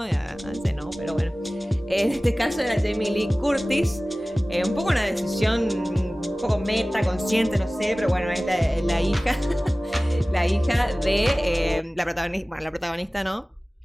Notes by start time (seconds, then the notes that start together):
0.12 G3 D4 F4 A#4 C5 D5, kick, shaker
0.28 shaker
0.39 shaker
0.54 shaker
0.65 kick, shaker
0.81 shaker
0.92 shaker
1.07 shaker
1.18 kick, shaker
1.45 shaker
1.60 shaker
1.71 kick, shaker
1.98 shaker
2.14 shaker
2.24 D#4 A4, kick, shaker
2.40 shaker
2.51 shaker
2.67 shaker
2.77 kick, shaker
2.93 shaker
3.05 shaker
3.20 shaker
3.30 kick, shaker
3.58 shaker
3.73 shaker
3.83 kick, shaker
4.11 shaker
4.26 shaker
4.36 D4 A#4, kick, shaker
4.53 shaker
4.64 shaker
4.79 shaker
4.90 kick, shaker
5.06 shaker
5.17 shaker
5.32 shaker
5.43 kick, shaker
5.70 shaker
5.85 shaker
5.96 kick, shaker
6.23 shaker
6.39 shaker
6.49 C4 D#4 A4 D#5, kick, shaker
6.65 shaker
6.76 shaker
6.92 shaker
7.02 kick, shaker
7.18 shaker
7.29 shaker
7.44 shaker
7.55 kick, shaker
7.83 shaker
7.98 shaker
8.08 kick, shaker
8.36 shaker
8.51 shaker
8.61 G1 D4 F4 A#4 D5, kick, shaker
8.77 shaker
8.89 shaker
9.04 shaker
9.14 kick, clap, shaker
9.31 shaker
9.42 shaker
9.57 shaker
9.68 kick, shaker
9.94 D2, clap, shaker
10.10 shaker
10.21 kick, shaker
10.48 shaker
10.63 shaker
10.74 F1 D#4 A4, kick, shaker
10.90 shaker
11.02 shaker
11.17 shaker
11.27 kick, clap, shaker
11.43 shaker
11.54 shaker
11.70 shaker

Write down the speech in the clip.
a veces no, pero bueno. En este caso era Jamie Lee Curtis. Eh, un poco una decisión un poco meta, consciente, no sé, pero bueno, es la, la hija, la hija de eh, la protagonista, bueno, la protagonista no,